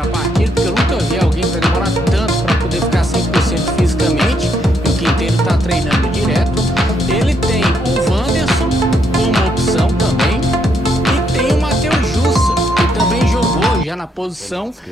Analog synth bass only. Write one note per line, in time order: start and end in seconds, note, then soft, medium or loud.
0.14 0.31 A#1 medium
0.57 0.74 A#1 loud
1.00 1.16 A#1 medium
1.43 1.59 A#1 medium
1.85 2.02 A#1 medium
2.28 2.45 A#1 medium
2.71 2.88 A#1 medium
3.14 3.31 A#1 loud
3.57 3.74 A#1 medium
4.00 4.16 A#1 loud
4.43 4.59 A#1 medium
4.86 5.02 A#1 loud
5.28 5.45 A#2 medium
5.71 5.88 F1 loud
6.14 6.31 F1 loud
6.57 6.74 F1 loud
7.00 7.16 F1 medium
7.43 7.59 F1 loud
7.85 8.02 F1 medium
8.28 8.45 F1 loud
8.71 8.88 F1 medium
9.14 9.31 F1 loud
9.57 9.74 F1 medium
10.00 10.16 F1 loud
10.43 10.59 F1 medium
10.85 11.02 F1 loud
11.28 11.45 F1 medium
11.71 11.88 F1 loud
12.14 12.31 F2 medium
12.57 12.74 A#1 loud
13.00 13.16 A#1 loud
13.43 13.59 A#1 loud